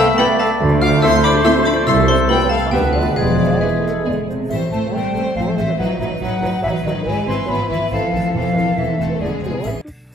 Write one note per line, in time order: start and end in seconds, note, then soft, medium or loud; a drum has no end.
0.00 0.44 A3 medium
0.00 0.20 E5 medium
0.00 0.58 E5 medium
0.00 0.17 A5 loud
0.18 0.26 A3 medium
0.18 0.27 B3 loud
0.18 0.26 E4 medium
0.18 0.27 A4 medium
0.18 0.28 B4 medium
0.18 0.75 D5 loud
0.18 0.26 G5 loud
0.18 0.38 B5 loud
0.38 0.48 A3 medium
0.38 0.50 A4 medium
0.38 0.48 F5 medium
0.38 0.59 A5 medium
0.61 0.96 D2 loud
0.61 0.96 D2 medium
0.61 2.40 A3 medium
0.61 2.41 C5 medium
0.81 1.01 F4 loud
0.81 0.91 F5 loud
0.81 1.01 D6 medium
0.81 1.01 F6 loud
1.02 1.11 A3 medium
1.02 1.11 C4 medium
1.02 1.12 E4 loud
1.02 1.11 A4 medium
1.02 1.83 C5 loud
1.02 1.12 E5 loud
1.02 1.23 C6 loud
1.02 1.22 E6 loud
1.23 1.44 D4 medium
1.23 1.33 D5 loud
1.23 1.31 B5 loud
1.23 1.44 D6 loud
1.44 1.53 A3 medium
1.44 1.53 C4 medium
1.44 1.54 E4 loud
1.44 1.52 A4 medium
1.44 1.54 E5 medium
1.44 1.53 C6 loud
1.44 1.64 E6 loud
1.65 1.75 D4 medium
1.65 1.88 D5 medium
1.65 1.74 B5 medium
1.65 1.85 D6 medium
1.87 2.22 C2 medium
1.87 1.96 E4 loud
1.87 2.71 A4 medium
1.87 2.09 E5 loud
1.87 1.95 C6 loud
1.87 2.07 E6 loud
2.08 2.18 C4 medium
2.08 2.30 C5 medium
2.08 2.16 A5 medium
2.08 2.28 C6 loud
2.28 2.37 A3 medium
2.28 2.39 B3 medium
2.28 2.37 C4 medium
2.28 2.38 A4 medium
2.28 2.50 B4 medium
2.28 2.50 G5 medium
2.28 2.49 B5 loud
2.49 2.61 A3 medium
2.49 2.60 A4 medium
2.49 2.72 F5 medium
2.49 2.70 A5 medium
2.71 3.09 D2 medium
2.71 2.82 G3 medium
2.71 2.80 B3 medium
2.71 3.18 B3 medium
2.71 2.81 F4 medium
2.71 2.82 G4 medium
2.71 3.18 B4 medium
2.71 3.53 B4 medium
2.71 2.94 E5 medium
2.71 2.92 G5 medium
2.93 3.04 F3 medium
2.93 3.04 F4 medium
2.93 3.15 D5 medium
2.93 3.14 F5 medium
3.16 3.54 E1 medium
3.16 3.54 E2 medium
3.16 3.61 F3 medium
3.16 4.28 G#3 medium
3.16 3.60 F4 medium
3.16 4.28 G#4 medium
3.16 3.60 D5 medium
3.16 3.58 F5 medium
3.61 4.05 E3 medium
3.61 3.70 B3 medium
3.61 4.05 E4 soft
3.61 3.69 G#4 soft
3.61 4.06 B4 medium
3.61 3.67 B4 medium
3.61 4.02 E5 medium
3.83 4.05 A4 medium
4.06 4.14 D3 medium
4.06 4.14 B3 soft
4.06 4.14 G#4 soft
4.06 4.12 D5 medium
4.28 4.49 C3 soft
4.28 4.34 C5 soft
4.49 4.58 A1 soft
4.49 4.58 E3 medium
4.49 4.70 A3 soft
4.49 4.71 C4 soft
4.49 4.71 C5 soft
4.49 4.55 E5 medium
4.49 triangle soft
4.71 4.80 A1 soft
4.71 4.91 A3 soft
4.71 4.93 A3 medium
4.71 4.92 C4 soft
4.71 4.93 C5 soft
4.71 4.78 A5 medium
4.92 5.02 A1 soft
4.92 5.35 G3 medium
4.92 5.12 A3 soft
4.92 5.13 C4 soft
4.92 5.14 C5 soft
4.92 5.35 G5 medium
5.14 5.23 A1 soft
5.14 5.34 A3 soft
5.14 5.35 C4 soft
5.14 5.34 C5 soft
5.36 5.44 A1 soft
5.36 5.57 F3 medium
5.36 5.56 A3 soft
5.36 5.56 C4 soft
5.36 5.56 C5 soft
5.36 5.42 F5 medium
5.57 5.65 A1 soft
5.57 5.78 E3 medium
5.57 5.78 A3 soft
5.57 5.78 C4 soft
5.57 5.78 C5 soft
5.57 5.78 E5 medium
5.78 5.87 A1 soft
5.78 5.99 F#3 soft
5.78 5.99 F#3 medium
5.78 5.98 D#4 medium
5.78 5.98 B4 soft
5.78 5.85 F#5 medium
6.00 6.08 A1 soft
6.00 6.21 E3 medium
6.00 6.19 F#3 soft
6.00 6.20 D#4 soft
6.00 6.20 B4 soft
6.00 6.06 E5 medium
6.20 6.29 A1 medium
6.20 6.41 F#3 soft
6.20 6.64 F#3 medium
6.20 6.41 D#4 medium
6.20 6.41 B4 soft
6.20 6.62 F#5 medium
6.42 6.50 A1 soft
6.42 6.62 F#3 soft
6.42 6.61 D#4 soft
6.42 6.62 B4 soft
6.63 6.72 A1 soft
6.63 6.72 E3 medium
6.63 6.83 F#3 soft
6.63 6.83 D#4 soft
6.63 6.84 B4 soft
6.63 6.69 E5 medium
6.84 6.92 A1 medium
6.84 6.93 D#3 medium
6.84 7.05 F#3 soft
6.84 7.05 D#4 medium
6.84 7.06 B4 soft
6.84 6.91 D#5 medium
7.05 7.14 G#1 medium
7.05 7.26 E3 medium
7.05 7.27 G#3 medium
7.05 7.25 E4 medium
7.05 7.27 B4 soft
7.05 7.27 G#5 medium
7.26 7.36 G#1 medium
7.26 7.47 E3 medium
7.26 7.35 C4 medium
7.26 7.47 E4 soft
7.26 7.48 B4 soft
7.26 7.50 C6 medium
7.48 7.57 G#1 medium
7.48 7.68 E3 soft
7.48 7.56 B3 medium
7.48 7.68 E4 medium
7.48 7.69 B4 medium
7.48 7.70 B5 medium
7.69 7.78 G#1 medium
7.69 7.89 E3 soft
7.69 7.78 E3 medium
7.69 7.90 E4 medium
7.69 7.91 B4 soft
7.69 7.91 E5 medium
7.90 8.00 A1 medium
7.90 8.11 E3 soft
7.90 8.33 F3 medium
7.90 8.11 C4 soft
7.90 8.11 A4 medium
7.90 8.33 F5 medium
8.12 8.21 A1 medium
8.12 8.32 E3 soft
8.12 8.32 C4 soft
8.12 8.33 A4 soft
8.33 8.42 E1 medium
8.33 8.54 E3 soft
8.33 8.76 F3 medium
8.33 8.54 C4 medium
8.33 8.55 A4 soft
8.33 8.79 F5 medium
8.55 8.64 E1 soft
8.55 8.75 E3 soft
8.55 8.76 C4 soft
8.55 8.77 A4 soft
8.76 8.85 E1 soft
8.76 8.84 E3 medium
8.76 9.20 E3 soft
8.76 8.98 C4 soft
8.76 8.98 A4 soft
8.76 9.01 E5 medium
8.98 9.07 E1 soft
8.98 9.19 A3 soft
8.98 9.20 C4 soft
8.98 9.20 A4 soft
9.20 9.28 E1 soft
9.20 9.42 D3 soft
9.20 9.64 G#3 soft
9.20 9.41 B3 soft
9.20 9.41 G#4 soft
9.20 9.26 D5 medium
9.42 9.50 E1 soft
9.42 9.63 C3 soft
9.42 9.63 B3 soft
9.42 9.63 G#4 soft
9.42 9.48 C5 soft
9.64 9.81 A1 medium
9.64 9.81 E3 medium
9.64 9.70 E5 medium
9.64 triangle soft